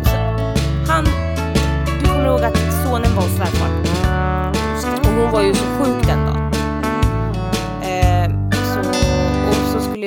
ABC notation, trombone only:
X:1
M:4/4
L:1/8
Q:"Swing" 1/4=120
K:D
V:1 name="Trombone"
z8 | z6 E, F,- | F,2 A, B, D D B,2 | A, A, A, A,2 F,2 z |
z2 B, B, B,4 |]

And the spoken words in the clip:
så, han... Du kommer ihåg att sonen var hos svärfar? Just det. Och hon var ju så sjuk den dagen. Eh, så, och så skulle